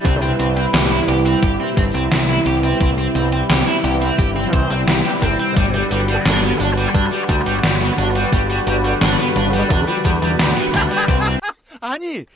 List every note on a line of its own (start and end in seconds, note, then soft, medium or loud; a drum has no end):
0.00 11.04 G3 medium
0.00 5.53 E4 medium
0.00 5.53 B4 medium
0.05 0.31 C2 loud
0.05 5.53 C3 medium
0.05 0.13 C4 medium
0.05 kick loud
0.05 closed hi-hat medium
0.22 0.31 C4 medium
0.22 closed hi-hat soft
0.39 0.65 C2 medium
0.39 0.48 C4 medium
0.39 closed hi-hat medium
0.56 0.65 C4 medium
0.56 closed hi-hat medium
0.74 1.00 C2 loud
0.74 0.87 G4 loud
0.74 snare loud
0.74 closed hi-hat medium
0.91 1.00 E4 medium
0.91 closed hi-hat soft
1.08 1.34 C2 loud
1.08 1.17 G4 medium
1.08 closed hi-hat medium
1.25 1.38 C4 medium
1.25 closed hi-hat medium
1.43 1.56 G1 medium
1.43 1.51 G4 medium
1.43 kick loud
1.43 closed hi-hat medium
1.60 1.69 C4 loud
1.77 1.90 G1 medium
1.77 1.82 C4 loud
1.77 kick loud
1.77 closed hi-hat medium
1.94 2.07 C2 medium
1.94 2.03 C4 medium
1.94 closed hi-hat medium
2.11 2.38 C2 medium
2.11 2.20 C4 loud
2.11 snare loud
2.11 closed hi-hat medium
2.29 2.38 E4 medium
2.29 closed hi-hat soft
2.46 2.72 C2 medium
2.46 2.55 G4 medium
2.46 closed hi-hat medium
2.63 2.76 C4 medium
2.63 closed hi-hat medium
2.81 3.07 C2 medium
2.81 2.89 C4 medium
2.81 kick loud
2.81 closed hi-hat medium
2.98 3.07 C4 loud
2.98 closed hi-hat soft
3.15 3.41 C2 loud
3.15 3.24 C4 medium
3.15 closed hi-hat medium
3.32 3.41 C4 medium
3.32 closed hi-hat medium
3.49 3.63 C2 medium
3.49 3.63 G4 loud
3.49 snare loud
3.49 closed hi-hat medium
3.67 3.76 E4 medium
3.67 closed hi-hat soft
3.84 4.10 C2 loud
3.84 3.93 G4 medium
3.84 closed hi-hat medium
4.01 4.14 C4 medium
4.01 closed hi-hat soft
4.18 4.45 G1 medium
4.18 4.27 G4 medium
4.18 kick loud
4.18 closed hi-hat medium
4.36 4.44 C4 loud
4.53 4.66 C2 medium
4.53 4.66 C5 medium
4.53 kick loud
4.53 closed hi-hat medium
4.70 4.83 C2 medium
4.70 4.79 C4 loud
4.70 closed hi-hat soft
4.87 5.01 C2 medium
4.87 4.96 C4 medium
4.87 snare loud
4.87 closed hi-hat medium
5.05 5.10 G4 medium
5.05 closed hi-hat soft
5.22 5.35 G1 medium
5.22 5.35 C4 medium
5.22 kick medium
5.22 closed hi-hat medium
5.39 5.52 C4 loud
5.39 closed hi-hat medium
5.57 5.83 G1 medium
5.57 11.04 D3 medium
5.57 5.65 G3 medium
5.57 11.04 F#4 medium
5.57 11.40 B4 medium
5.57 kick loud
5.57 closed hi-hat medium
5.74 5.82 G3 medium
5.74 closed hi-hat soft
5.91 6.17 G1 medium
5.91 6.00 G3 medium
5.91 closed hi-hat medium
6.08 6.17 G3 medium
6.08 closed hi-hat soft
6.25 6.52 G1 medium
6.25 6.39 D4 loud
6.25 snare loud
6.25 closed hi-hat medium
6.43 6.51 B3 medium
6.43 closed hi-hat soft
6.60 6.86 G1 loud
6.60 6.69 D4 medium
6.60 closed hi-hat medium
6.77 6.90 G3 medium
6.77 closed hi-hat soft
6.94 7.08 G2 medium
6.94 7.03 D4 medium
6.94 kick loud
6.94 closed hi-hat medium
7.12 7.20 G3 loud
7.29 7.42 D2 medium
7.29 7.34 G3 medium
7.29 kick loud
7.29 closed hi-hat medium
7.46 7.59 G1 medium
7.46 7.55 G3 medium
7.46 closed hi-hat soft
7.63 7.90 G1 medium
7.63 7.72 G3 loud
7.63 snare loud
7.63 closed hi-hat medium
7.81 7.89 B3 medium
7.81 closed hi-hat soft
7.98 8.24 G1 medium
7.98 8.07 D4 medium
7.98 closed hi-hat medium
8.15 8.28 G3 medium
8.15 closed hi-hat soft
8.32 8.59 G1 medium
8.32 8.41 G3 medium
8.32 kick loud
8.32 closed hi-hat medium
8.50 8.58 G3 loud
8.50 closed hi-hat soft
8.67 8.93 G1 loud
8.67 8.76 G3 medium
8.67 closed hi-hat medium
8.84 8.93 G3 medium
8.84 closed hi-hat medium
9.01 9.14 G1 medium
9.01 9.14 D4 loud
9.01 snare loud
9.01 closed hi-hat medium
9.19 9.27 B3 medium
9.19 closed hi-hat soft
9.36 9.62 G1 loud
9.36 9.45 D4 medium
9.36 closed hi-hat medium
9.53 9.66 G3 medium
9.53 closed hi-hat soft
9.70 9.83 E2 medium
9.70 9.79 D4 medium
9.70 kick loud
9.70 closed hi-hat medium
9.88 9.96 G3 loud
10.05 10.18 E2 medium
10.05 10.10 G3 loud
10.05 kick loud
10.05 closed hi-hat medium
10.22 10.35 E2 medium
10.22 10.31 G3 medium
10.22 closed hi-hat medium
10.39 10.52 D2 medium
10.39 10.48 G3 loud
10.39 snare loud
10.39 closed hi-hat medium
10.57 10.65 B3 medium
10.57 closed hi-hat soft
10.74 10.87 D2 medium
10.74 10.83 D4 medium
10.74 kick medium
10.74 closed hi-hat medium
10.91 11.04 G3 medium
10.91 closed hi-hat soft
11.08 11.34 C2 loud
11.08 11.40 C3 medium
11.08 11.40 G3 medium
11.08 11.17 C4 medium
11.08 11.40 E4 medium
11.08 kick loud
11.08 closed hi-hat medium
11.26 11.34 C4 loud
11.26 closed hi-hat soft